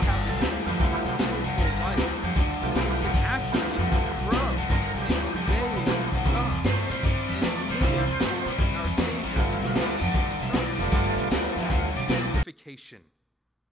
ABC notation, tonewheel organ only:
X:1
M:4/4
L:1/8
Q:"Swing" 1/4=154
K:Gmix
V:1 name="Tonewheel organ"
z A G2 E B,2 z | _B G2 G D2 z2 | z8 | _B G2 G =B,2 z2 |
z2 c c d e d c | c4 z4 | z2 d d d e d d | d4 z [^cd]2 _B |]
V:2 name="Tonewheel organ"
z3 [A,B,FG]3 z2 | z4 z [A,B,FG]3 | z2 [A,B,FG]3 z3 | z6 [A,B,FG] z |
[_B,CDE] z6 z | [_B,CDE] z6 z | [G,A,B,F]3 z4 [G,A,B,F]- | [G,A,B,F]2 [G,A,B,F]3 z3 |]